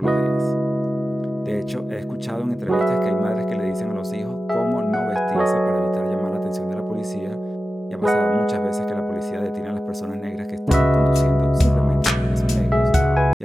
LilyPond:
<<
  \new Staff \with { instrumentName = "Tine electric piano" } { \time 6/8 \key cis \minor \tempo 4. = 45 << { r2. | r2 <gis' e''>8 fis''16 <b' gis''>16~ | <b' gis''>16 r2 r8. | r2. |
r2 r16 <gis' e''>16 fis''16 <b' gis''>16 | } \\ { <cis gis e' fis' b' dis''>2. | <fis fis' gis' b' dis'' e''>2. | <fis fis' a' cis'' dis''>2. | <gis gis' b' dis'' fis''>2. |
<cis gis fis' b' dis'' e''>2. | } >> }
  \new Staff \with { instrumentName = "Fretless electric bass" } { \clef bass \time 6/8 \key cis \minor r2. | r2. | r2. | r2. |
cis,4 cis,8 b,,4 cis,8 | }
  \new DrumStaff \with { instrumentName = "Drums" } \drummode { \time 6/8 r4. r4. | r4. r4. | r4. r4. | r4. r4. |
<hh bd>8 hh8 <hh bd>8 <hc hh>8 hh8 <hh bd>8 | }
>>